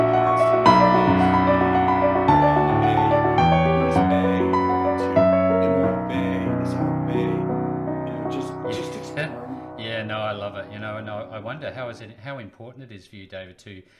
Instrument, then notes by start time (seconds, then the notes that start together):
grand piano
Already playing: A#1 A#2 E5 F#5 C#6
0.00 F#4
0.13 F#5
0.27 C#6
0.40 E5
0.53 F#4
0.66 B1 B5
0.80 D5
0.94 F#4
1.07 F#2
1.20 F#5
1.33 B5
1.47 D5
1.61 F#4
1.75 F#5
1.88 B5
2.02 D5
2.15 F#4
2.28 D2 A5
2.42 D5
2.56 F#4
2.70 A2
2.83 F#5
2.97 A5
3.11 D5
3.24 F#4
3.38 E2 G5
3.52 C#5
3.65 G4
3.80 E3
3.95 F#2 F#5
4.10 D5
4.24 B4
4.40 F#3
4.53 B5
4.69 F#5
4.85 D5
5.00 B4
5.16 F#2 E5
5.33 C#5
5.50 A#4
5.67 C#3
5.83 B1
6.14 F#2
6.46 B2
6.80 D#3
7.14 F#3
7.49 B3
7.87 D#4
8.25 F#4
8.64 B4